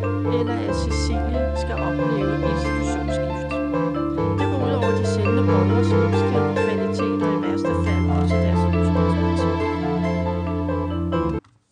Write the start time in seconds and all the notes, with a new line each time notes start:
Already playing: G2 F4 A#4 E5
0.03 D4 A#4 C5
0.25 E3 A4 A#4
0.47 E4 A#4
0.68 D2 E3 F4 C5
0.90 D4 A4 C5 C6
1.12 D3 C5 F5
1.34 C5 E5
1.56 C5 A5
1.77 D4 C5 E5
1.99 E3 C5
2.20 E4 C5 D5
2.43 E3 C5
2.64 D4 A4 C5 C6
2.86 D3 C5 F5
3.08 C5 E5
3.30 C5 A5
3.51 D4 C5 E5
3.73 E3 C5
3.95 E4 D5
4.17 G2 E3 F4 A4 A#4
4.38 D4 G4 A#4 A5
4.60 D3 A#4 D5
4.81 A4 A#4 C5 A5
5.02 A#4 E5
5.25 D4 A#4 C5
5.46 E3 A4 A#4
5.69 E4 A#4
5.90 E3 A4 A#4
6.12 D4 G4 A#4 A5
6.34 D3 A#4 D5
6.55 A4 A#4 C5 A5
6.78 A#4 E5
6.99 D4 A#4 C5
7.21 E3 A4 A#4
7.43 E4 A#4
7.64 F2 E3 E4 A4 C5
7.85 D4 A4 C6
8.08 D3 A4 F5
8.30 A4 C5 E5 C6
8.51 F3 A4 A5
8.72 D4 A4 E5
8.95 E3 A4 C5
9.16 E4 A4 D5
9.38 E3 A4 C5
9.59 D4 A4 C6
9.81 D3 A4 F5
10.03 A4 C5 E5 C6
10.24 F3 A4 A5
10.46 D4 A4 E5
10.68 E3 A4 C5
10.90 E4 D5
11.12 D2 E3 E4 F4 C5
11.33 F4 A4